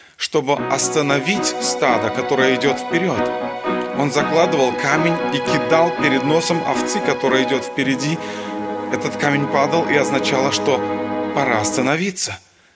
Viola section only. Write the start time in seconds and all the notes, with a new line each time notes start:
0.57 F#3 D#4
0.83 F#3 C#4
1.09 F#3 D#4
1.36 F#3 D#4
1.61 F#3 C#4
1.88 F#3 D#4
2.14 F#3 C#4
2.39 F#3 D#4
2.65 F#3 C#4
2.91 F#3 D#4
3.16 F#3 D#4
3.41 F#3 C#4
3.66 F#3 D#4
3.92 F#3 C#4
4.18 F#3 D#4
4.44 F#3 C#4
4.69 F#3 D#4
4.94 F#3 D#4
5.20 F#3 C#4
5.45 F#3 D#4
5.70 F#3 C#4
5.97 F#3 D#4
6.23 F#3 C#4
6.50 F#3 D#4
6.75 F#3 D#4
7.01 F#3 C#4
7.26 F#3 D#4
7.52 F#3 C#4
7.80 D#4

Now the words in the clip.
чтобы остановить стадо, которое идет вперед. Он закладывал камень и кидал перед носом овцы, которая идет впереди. Этот камень падал и означало, что пора остановиться–